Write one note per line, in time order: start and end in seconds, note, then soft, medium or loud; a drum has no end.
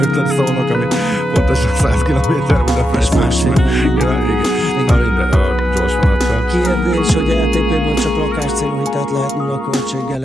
0.00 1.32 C#3 loud
0.00 3.10 F3 medium
0.00 3.08 B3 medium
0.00 3.09 C#4 medium
0.00 3.10 D#4 medium
0.00 3.11 G#4 medium
0.00 7.05 G#4 medium
0.00 0.33 A#4 medium
0.00 3.52 F5 medium
0.00 5.29 A#5 medium
0.00 1.32 D#6 medium
0.00 closed hi-hat medium
0.00 downlifter medium
0.31 0.74 G#4 loud
0.47 closed hi-hat medium
0.75 3.09 B4 loud
0.91 snare loud
0.91 closed hi-hat medium
1.36 1.78 C#2 loud
1.36 3.81 C#5 medium
1.36 3.54 C#6 medium
1.36 kick loud
1.36 closed hi-hat medium
1.80 2.25 C#2 loud
1.80 kick medium
1.80 closed hi-hat medium
2.06 cross-stick medium
2.24 2.48 C#3 medium
2.24 2.48 B5 medium
2.24 closed hi-hat medium
2.50 2.92 C#2 medium
2.50 2.67 G#5 medium
2.50 kick loud
2.68 2.92 F5 medium
2.68 snare loud
2.68 closed hi-hat medium
2.94 3.54 C#2 loud
2.94 3.53 C#5 medium
2.94 kick loud
3.11 3.56 F3 medium
3.11 3.56 B3 medium
3.11 3.57 C#4 medium
3.11 3.57 D#4 medium
3.11 3.96 D#5 medium
3.11 kick loud
3.11 closed hi-hat medium
3.15 3.58 F4 medium
3.53 4.41 B1 loud
3.53 6.60 F#3 medium
3.53 7.06 F#5 medium
3.53 7.06 D#6 medium
3.53 kick loud
3.53 closed hi-hat medium
3.57 6.62 B3 medium
3.57 3.66 C#4 soft
3.57 3.98 F#4 loud
3.62 6.64 F#4 medium
3.66 6.66 D#4 medium
3.97 4.04 G4 medium
4.01 4.92 G#4 loud
4.01 6.45 G#5 medium
4.01 closed hi-hat medium
4.45 snare loud
4.45 closed hi-hat medium
4.89 5.31 B1 loud
4.89 5.36 A#4 loud
4.89 kick loud
4.89 closed hi-hat medium
5.33 6.00 B1 loud
5.33 6.69 B4 loud
5.33 7.08 G#5 medium
5.33 kick medium
5.33 closed hi-hat medium
5.59 cross-stick medium
5.77 closed hi-hat medium
6.03 7.05 B1 loud
6.03 kick medium
6.21 snare loud
6.21 closed hi-hat medium
6.64 7.09 F#3 soft
6.64 7.07 A#3 soft
6.64 7.10 B3 soft
6.64 7.10 D#4 soft
6.64 6.95 A#4 loud
6.64 7.50 A#5 medium
6.64 closed hi-hat medium
6.68 7.11 A#4 medium
6.93 8.33 G#4 loud
6.98 7.78 C#6 medium
7.06 8.63 A#1 loud
7.06 10.15 G#3 medium
7.06 10.15 A#3 medium
7.06 10.15 G#4 medium
7.06 10.15 F5 medium
7.06 10.15 A#5 medium
7.06 10.15 C#6 medium
7.06 kick loud
7.06 closed hi-hat medium
7.10 7.17 C4 soft
7.10 10.15 F4 medium
7.15 10.15 C#4 medium
7.15 10.15 A#4 medium
7.20 7.99 D#6 medium
7.53 closed hi-hat medium
7.97 snare loud
7.97 closed hi-hat medium
8.32 8.41 A#4 medium
8.39 8.50 G#4 medium
8.39 closed hi-hat medium
8.48 8.60 F#4 medium
8.59 8.68 G#4 medium
8.86 10.15 G#5 medium
8.86 closed hi-hat medium
9.17 10.15 C#6 medium
9.29 closed hi-hat medium
9.40 10.15 D#6 medium
9.73 snare loud
9.73 closed hi-hat medium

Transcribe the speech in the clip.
jutott szólnak, ami pontosan 100 km Budapest. És másfél vagy ja, igen. Igen. Na minden, a gyors vonattal. Kérdés, hogy LTP-ből csak lakáscélú hitelt lehet nulla költséggel